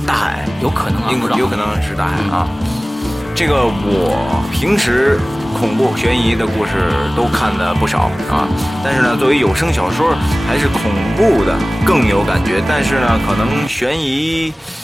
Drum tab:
CC |----------------|----------------|----------------|----------------|
HH |x-x-x-x-x-x-x-x-|x-x-x-x-x-x-x-x-|x-xxx-x-x-x-x-x-|x-xxx-x-x-x-x-x-|
SD |----o-------o---|----o-------o---|----o------oo---|----o-------o---|
BD |------o-o-------|o-----o-o-------|o-------o-o----o|o-------o-o----o|

CC |----------------|----------------|x---------------|----------------|
HH |x-xxx-x-x-x-x-x-|x-xxx-x-x-x-x-x-|x-x-x-x-x-x-x-x-|x-x-x-x-x-x-x-x-|
SD |----o-------o---|----o-------o---|----o----o--o---|----o-------o---|
BD |o-------o-o----o|o-------o-o----o|o--o----------o-|o--o------o-----|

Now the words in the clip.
大海有可能啊，有可能是大海啊。这个我平时恐怖悬疑的故事都看的不少啊，但是呢，作为有声小说，还是恐怖的更有感觉。但是呢，可能悬疑，